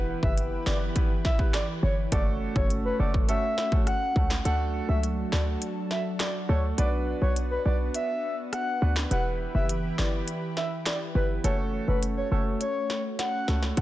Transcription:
Already playing: E1 E3 B3 E4 G4 B4
0.23 F#1 B3 E4 G4 B4 E5, kick
0.38 closed hi-hat
0.66 G1 B3 E4 G4 B4 D5, snare, clap
0.95 B3 E4 G4 B4, kick, closed hi-hat
1.25 E5, kick, snare
1.39 B3 E4 G4 B4, kick
1.54 D5, cross-stick, snare, clap, closed hi-hat
1.83 G1 C#5
2.12 F#1 A3 C#4 F#4 A4 D5, kick, closed hi-hat
2.55 F#1 A3 C#4 F#4 A4 C#5, kick
2.70 closed hi-hat
2.85 B4
2.99 F#1 A3 C#4 F#4 A4 D5
3.14 kick
3.28 A3 C#4 F#4 A4 E5, closed hi-hat
3.58 snare
3.72 A3 C#4 F#4 A4, kick
3.87 F#5, cross-stick, closed hi-hat
4.16 C#2 A3 C#4 F#4 A4, kick
4.31 snare, clap
4.45 D2 F#3 A3 D4 F#4 A4 F#5, closed hi-hat
4.89 C#2 A3 D4 F#4 A4 E5
5.03 closed hi-hat
5.32 D2 A3 D4 F#4 A4 D5, snare, clap
5.62 closed hi-hat
5.91 E5, snare
6.20 D5, cross-stick, snare, clap, closed hi-hat
6.49 D2 A3 D4 F#4 A4 C#5
6.78 B1 B3 D4 F#4 B4 D5, closed hi-hat
7.22 B1 B3 D4 F#4 B4 C#5
7.36 closed hi-hat
7.51 B4
7.65 B1 B3 D4 F#4 B4 D5
7.94 E5, closed hi-hat
8.53 F#5, cross-stick, closed hi-hat
8.82 D2 B3 D4 F#4 B4
8.96 snare, clap
9.11 E1 E3 B3 E4 G4 B4 F#5, closed hi-hat
9.55 F#1 B3 E4 G4 B4 E5
9.69 closed hi-hat
9.98 G1 B3 E4 G4 B4 D5, snare, clap
10.28 closed hi-hat
10.57 E5, snare
10.86 D5, cross-stick, snare, clap, closed hi-hat
11.15 G1 B3 E4 G4 B4
11.44 F#1 A3 C#4 F#4 A4 C#5, closed hi-hat
11.88 F#1 A3 C#4 F#4 A4 B4
12.03 closed hi-hat
12.17 C#5
12.31 F#1 A3 C#4 F#4 A4 C#5
12.61 C#5, closed hi-hat
12.90 snare
13.19 F#5, snare, closed hi-hat
13.48 C#2 A3 C#4 F#4 A4, snare
13.63 snare
13.77 D2 F#3 A3 D4 F#4 A4 F#5, kick, closed hi-hat

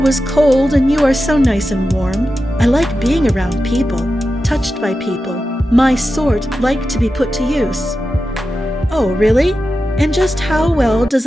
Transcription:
Already playing: D1 F3 C4 D4 A4
0.06 E5, closed hi-hat
0.29 closed hi-hat
0.52 closed hi-hat
0.75 D1
0.98 clap, closed hi-hat
1.22 closed hi-hat
1.45 D1, kick, closed hi-hat
1.67 closed hi-hat
1.90 G1 F3 A#3 D4 G4 D5, kick, closed hi-hat
2.13 closed hi-hat
2.37 A1, closed hi-hat
2.60 G1
2.83 clap, closed hi-hat
3.06 closed hi-hat
3.29 G1, kick, closed hi-hat
3.52 closed hi-hat
3.75 E5, closed hi-hat
3.98 closed hi-hat
4.21 closed hi-hat
4.44 G1, kick, open hi-hat
5.60 D1 C4 A4 D5, kick
6.29 D1
6.53 clap
6.98 D1, kick
7.44 G4
8.14 D1
8.37 clap
8.83 D1, kick
9.29 G1 A#3 D4, kick
9.75 A1
9.98 G1
10.22 clap
10.68 G1, kick

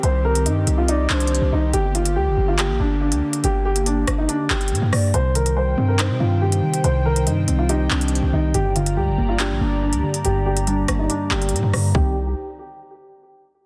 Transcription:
Already playing: D#3 C4 G4
0.03 C2 C5, closed hi-hat
0.25 A#4
0.35 closed hi-hat
0.46 G2 D#4, closed hi-hat
0.67 C2, closed hi-hat
0.78 F4
0.88 D#4 D5, closed hi-hat
1.10 C2 D4 C5, clap
1.20 closed hi-hat
1.27 closed hi-hat
1.35 closed hi-hat
1.42 C2
1.52 C2 D#4
1.73 G1 D3 A#3 G4, closed hi-hat
1.95 F4, closed hi-hat
2.06 closed hi-hat
2.16 D2 G4
2.27 G1
2.37 G1
2.48 F4
2.59 G4, clap, closed hi-hat
2.69 A#1
2.80 G1 D4
3.01 D4
3.12 D2, closed hi-hat
3.33 closed hi-hat
3.44 G1 G4, closed hi-hat
3.65 G4
3.76 closed hi-hat
3.86 D4, closed hi-hat
4.07 G1, cross-stick, closed hi-hat
4.18 D#4
4.28 D4, closed hi-hat
4.50 G1 G4, clap
4.61 closed hi-hat
4.68 A#2, closed hi-hat
4.75 closed hi-hat
4.82 G2
4.93 G2 D5, cross-stick, open hi-hat
5.14 C2 C3 D#3 C5 G5, closed hi-hat
5.35 D#3 A#4, closed hi-hat
5.46 closed hi-hat
5.57 G3 C5
5.78 G2 C4
5.88 A#4
5.99 D#4 C5, clap, closed hi-hat
6.10 C3
6.20 G2 C4 F4
6.41 G4
6.52 closed hi-hat
6.63 D#3
6.74 closed hi-hat
6.84 C2 C3 C5, closed hi-hat
7.05 D#3 A#4
7.16 closed hi-hat
7.27 G2 G3 D#4, closed hi-hat
7.48 C2 C4, closed hi-hat
7.59 F4
7.69 D#4 G4, closed hi-hat
7.90 C2 C4 D4, clap
8.01 closed hi-hat
8.08 closed hi-hat
8.15 closed hi-hat
8.22 C2
8.33 C2 D#3 D#4
8.54 G1 G2 G4 D5 A#5, closed hi-hat
8.76 D3 F4, closed hi-hat
8.86 closed hi-hat
8.97 D2 G3 G4
9.08 G1
9.18 G1 A#3
9.29 F4
9.39 D4 G4, clap, closed hi-hat
9.50 A#1
9.60 G1 A#3 D4
9.82 D4
9.93 D2, closed hi-hat
10.03 D3
10.14 closed hi-hat
10.25 G1 G2 G4, closed hi-hat
10.46 D3 G4
10.57 closed hi-hat
10.67 G3 D4, closed hi-hat
10.88 G1 A#3, cross-stick, closed hi-hat
10.99 D#4
11.09 D4, closed hi-hat
11.31 G1 A#3 G4, clap
11.42 closed hi-hat
11.49 A#2, closed hi-hat
11.56 closed hi-hat
11.63 G2
11.73 G2 D3, cross-stick, open hi-hat
11.95 C2 D#3 G3 C4 D#4 G4, kick, floor tom

